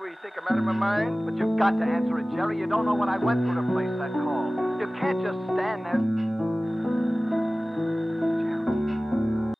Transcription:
0.50 A2
0.96 E3
1.40 A3
1.85 B3
2.32 E3
2.76 B3
3.22 B2
3.68 F#3
4.14 D4
4.58 F#4
5.02 F#3
5.49 F#4
5.93 A2
6.39 E3
6.84 B3
7.31 E4
7.76 E3
8.21 E4
8.67 D2
9.12 A2

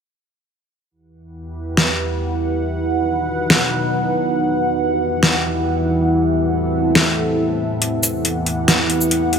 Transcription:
0.91 E2 E3 E4 G4 B4 F#5
1.40 G4
1.57 F#5
1.77 snare
2.64 B2 F#3 D#4 B4
3.06 B4
3.50 snare
4.36 E2 E3 B3 E4 G4
5.02 G4
5.23 snare
6.09 A2 C4 A4 E5
6.67 A4
6.87 E5
6.95 snare
7.82 E2 E3 B3 E4 G4 F#5, closed hi-hat
8.03 closed hi-hat, shaker
8.22 G4, closed hi-hat
8.42 F#5
8.46 closed hi-hat
8.68 snare, closed hi-hat
8.90 closed hi-hat
9.01 shaker
9.11 closed hi-hat
9.33 closed hi-hat

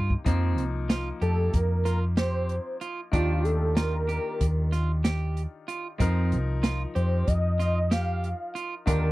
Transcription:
Already playing: G2 C3 A#3 D#4 F4
0.10 kick
0.25 F2 F3 A#3 C4 D#4, kick, closed hi-hat
0.58 C2, closed hi-hat
0.89 F4, snare, closed hi-hat
1.22 F2 G4 A4, closed hi-hat
1.53 F2 A#4, kick, closed hi-hat
1.85 F4 A#4, snare, closed hi-hat
2.17 G4 C5, snare, closed hi-hat
2.49 closed hi-hat
2.81 F4, closed hi-hat
3.12 D#2 D#3 D4 F4 G4, kick, closed hi-hat
3.44 A4, closed hi-hat
3.75 F4 A#4, snare, closed hi-hat
4.09 G4, closed hi-hat
4.40 D#2, kick, closed hi-hat
4.72 F4, snare, closed hi-hat
5.04 G4, snare, closed hi-hat
5.37 closed hi-hat
5.68 F4, closed hi-hat
5.98 F2 F3 C4 D#4 A#4, kick, closed hi-hat
6.32 C2, closed hi-hat
6.63 F4, snare, closed hi-hat
6.95 F2 G4 C5, closed hi-hat
7.27 F2 D#5, kick, closed hi-hat
7.59 F4 D#5, snare, closed hi-hat
7.91 G4 F5, snare, closed hi-hat
8.24 closed hi-hat
8.55 F4, closed hi-hat
8.86 D#2 D3 D#3 D4 F4 G4 A#4, kick, closed hi-hat

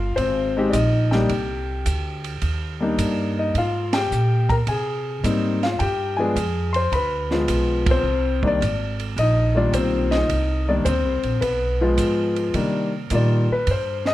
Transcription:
Already playing: G1 F4 F5
0.16 G#1 C4 C5, kick, ride
0.57 G#3 C4 D#4 G4
0.69 A#1 D5 D#5
0.73 D#4, kick, hi-hat pedal, ride
1.11 G3 A#3 D4 D#4 G4 G5, snare
1.29 C2, kick, ride
1.86 D2, kick, hi-hat pedal, ride
2.24 ride
2.42 D#2, kick, ride
2.80 G3 A#3 D4 D#4
2.98 G2, kick, hi-hat pedal, ride
3.39 D#4 D#5
3.55 G#2 F4 F5, kick, ride
3.93 G4 G5, snare, ride
4.11 A#2, hi-hat pedal
4.49 A#4 A#5, kick, ride
4.67 C3 G#4 G#5, kick, ride
5.23 G#2 G3 A#3 C4 D#4, kick, hi-hat pedal, ride
5.63 F4 F5, snare, ride
5.79 G2 G4 G5, kick, ride
6.17 F3 G#3 B3 D4 G#4 G#5
6.36 F2, kick, hi-hat pedal, ride
6.73 C5 C6, ride
6.92 D2 B4 B5, kick, ride
7.31 F3 G#3 B3 F4, snare
7.48 B1, kick, hi-hat pedal, ride
7.86 C4, kick, ride
7.91 C5
8.03 C2
8.43 D#3 G3 A#3 D4, kick
8.47 D5
8.61 G#1, kick, hi-hat pedal, ride
9.00 ride
9.16 A#1 D#5, kick, ride
9.21 D#4
9.55 D#3 G3 A#3 D4 F4 D5
9.72 B1 C4 C5, kick, hi-hat pedal, ride
10.11 D#4 D#5, snare, ride
10.29 C2, kick, ride
10.69 D#3 G3 A#3 D4 D5
10.85 D2 C4 C5, kick, hi-hat pedal, ride
11.05 C2
11.23 A#1, ride
11.41 B1 B3 B4, kick, ride
11.81 F3 G#3 B3 F4
11.98 G#2, kick, hi-hat pedal, ride
12.36 ride
12.54 C3 D#3 G3 A#3 D4, kick, ride
13.10 A#2 D#3 G3 A#3 F4, kick, hi-hat pedal, ride
13.15 D5
13.51 B4, muted upright bass stroke
13.67 G2, kick, ride
13.71 C5
14.05 D#5, snare

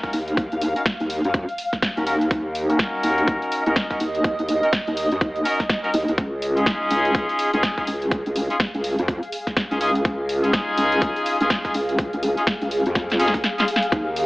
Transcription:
Already playing: F5
0.03 C#4 D#4 F#4 A#4, kick, closed hi-hat
0.13 D#2, open hi-hat
0.28 closed hi-hat
0.37 kick, closed hi-hat
0.52 D#2, closed hi-hat
0.61 open hi-hat
0.76 C#4 D#4 F#4 A#4, closed hi-hat
0.86 kick, snare, closed hi-hat
1.00 D#2, closed hi-hat
1.10 open hi-hat
1.24 F#2, closed hi-hat
1.34 F#2, kick, closed hi-hat
1.49 closed hi-hat
1.58 open hi-hat
1.73 kick, snare, closed hi-hat
1.82 kick, snare, closed hi-hat
1.97 D#2 C#4 D#4 F#4 A#4, closed hi-hat
2.07 C#4 D#4 F#4 A#4, open hi-hat
2.21 closed hi-hat
2.31 D#2, kick, closed hi-hat
2.55 open hi-hat
2.70 C#4 D#4 F#4 A#4, closed hi-hat
2.79 kick, snare, closed hi-hat
2.86 D#5
3.03 D#2, open hi-hat
3.18 closed hi-hat
3.28 kick, closed hi-hat
3.42 closed hi-hat
3.52 open hi-hat
3.66 D#2 C#4 D#4 F#4 A#4, closed hi-hat
3.76 kick, snare, closed hi-hat
3.91 C#4 D#4 F#4 A#4, kick, closed hi-hat
4.00 D#2, open hi-hat
4.15 closed hi-hat
4.24 kick, closed hi-hat
4.39 D#2, closed hi-hat
4.49 open hi-hat
4.63 C#4 D#4 F#4 A#4, closed hi-hat
4.73 kick, snare, closed hi-hat
4.87 D#2, closed hi-hat
4.97 open hi-hat
5.12 F#2, closed hi-hat
5.21 D#2, kick, closed hi-hat
5.36 closed hi-hat
5.45 C#4 D#4 F#4 A#4, open hi-hat
5.60 kick, snare, closed hi-hat
5.70 kick, snare, closed hi-hat
5.84 C#4 D#4 F#4 A#4, closed hi-hat
5.94 D#2, open hi-hat
6.08 D#2, closed hi-hat
6.18 C#2 G#4, kick, closed hi-hat
6.42 open hi-hat
6.57 C#4 D#4 F4 G#4, closed hi-hat
6.66 kick, snare, closed hi-hat
6.91 C#2, open hi-hat
7.05 closed hi-hat
7.15 kick, closed hi-hat
7.29 closed hi-hat
7.39 open hi-hat
7.53 C#2 C#4 D#4 F4 G#4, closed hi-hat
7.58 F5
7.63 kick, snare, closed hi-hat
7.78 C#4 D#4 F4 G#4, kick, closed hi-hat
7.87 C#2, open hi-hat
8.02 closed hi-hat
8.11 kick, closed hi-hat
8.26 C#2, closed hi-hat
8.36 open hi-hat
8.50 C#4 D#4 F4 G#4, closed hi-hat
8.60 kick, snare, closed hi-hat
8.74 C#2, closed hi-hat
8.84 open hi-hat
8.99 F2, closed hi-hat
9.08 F2, kick, closed hi-hat
9.23 closed hi-hat
9.32 open hi-hat
9.47 kick, snare, closed hi-hat
9.57 kick, snare, closed hi-hat
9.71 C#2 C#4 D#4 F4 G#4, closed hi-hat
9.81 C#4 D#4 F4 G#4, open hi-hat
9.95 closed hi-hat
10.05 C#2, kick, closed hi-hat
10.29 open hi-hat
10.44 C#4 D#4 F4 G#4, closed hi-hat
10.53 kick, snare, closed hi-hat
10.78 C#2, open hi-hat
10.92 closed hi-hat
11.02 kick, closed hi-hat
11.16 closed hi-hat
11.26 open hi-hat
11.40 C#2 C#4 D#4 F4 G#4, closed hi-hat
11.50 kick, snare, closed hi-hat
11.65 C#4 D#4 F4 G#4, kick, closed hi-hat
11.74 C#2, open hi-hat
11.89 closed hi-hat
11.99 kick, closed hi-hat
12.13 C#2, closed hi-hat
12.23 open hi-hat
12.37 C#4 D#4 F4 G#4, closed hi-hat
12.47 kick, snare, closed hi-hat
12.62 C#2, closed hi-hat
12.71 open hi-hat
12.86 F2, closed hi-hat
12.95 F2, kick, snare, closed hi-hat
13.10 snare, closed hi-hat
13.20 C#4 D#4 F4 G#4, open hi-hat
13.28 snare
13.34 C#2, kick, closed hi-hat
13.44 snare, closed hi-hat
13.58 C#4 D#4 F4 G#4, snare, closed hi-hat
13.68 open hi-hat
13.76 snare
13.83 closed hi-hat
13.92 D#2 D#3 C#4 F#4, kick, closed hi-hat
14.16 open hi-hat

